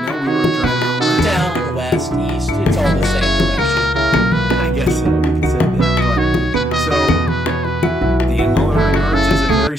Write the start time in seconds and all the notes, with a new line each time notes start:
Already playing: E4
0.08 F#4, high bongo, high conga, claves
0.26 D#3 D#4 F#4 C#5, high conga
0.44 high bongo, high conga
0.63 B2 B3 B4, high conga, claves
0.81 high bongo, high conga
0.99 D#3 D#4 F#4 A4, high conga
1.18 E2 B2 B3 B4, high bongo, low bongo, high conga, claves
1.37 G#4, high conga
1.55 B2 B3 B4, high bongo, high conga
1.74 high bongo, high conga
1.92 D3 D4 E4, high bongo, high conga, claves
2.11 B1 D3 D4 E4, high bongo
2.29 high bongo, high conga
2.48 G#1 D3 D4 E4, high bongo, high conga, claves
2.66 F#1, high bongo, low bongo, high conga
2.84 A#2 A#3 E4 A#4, high conga
3.03 F#4, high bongo, high conga, claves
3.21 C#3 C#4 E4 C#5, high conga
3.40 high bongo, high conga
3.58 C#2 A#2 A#3 A#4, high conga, claves
3.76 high bongo, high conga
3.94 C#3 C#4 E4 A#4, high conga
4.12 B1 A#2 A#3 A#4, high bongo, low bongo, high conga, claves
4.32 B4, high conga
4.49 B2 B3 B4, high bongo, high conga
4.68 high bongo, high conga
4.86 D#3 D#4 F#4, high bongo, high conga, claves
5.05 D#2 D#3 D#4 F#4, high bongo
5.23 high bongo, high conga
5.42 C#2 D#3 D#4 F#4, high bongo, high conga, claves
5.60 B1, high bongo, low bongo, high conga
5.79 B2 B3 B4 E5, high conga
5.97 D#5, high bongo, high conga, claves
6.16 D#3 D#4 F#4 C#5, high conga
6.34 high bongo, high conga
6.53 D#2 B2 B3 B4, high conga, claves
6.71 D#5, high bongo, high conga
6.90 D#3 D#4 F#4 D#5, high conga
7.08 E2 B2 B3 B4, high bongo, low bongo, high conga, claves
7.28 B4, high conga
7.46 B2 B3 B4 C#5, high bongo, high conga
7.64 B4, high bongo, high conga
7.83 E3 E4 F#4, high bongo, high conga, claves
8.01 B1 E3 E4 F#4, high bongo
8.19 high bongo, high conga
8.38 G#1 E3 E4 F#4, high bongo, high conga, claves
8.56 F#1, high bongo, low bongo, high conga
8.74 A2 A3 E4 A4, high conga
8.94 F#4, high bongo, high conga, claves
9.11 C#3 C#4 E4 A4, high conga
9.31 high bongo, high conga
9.49 C#2 A2 A3 G#4 A4, high conga, claves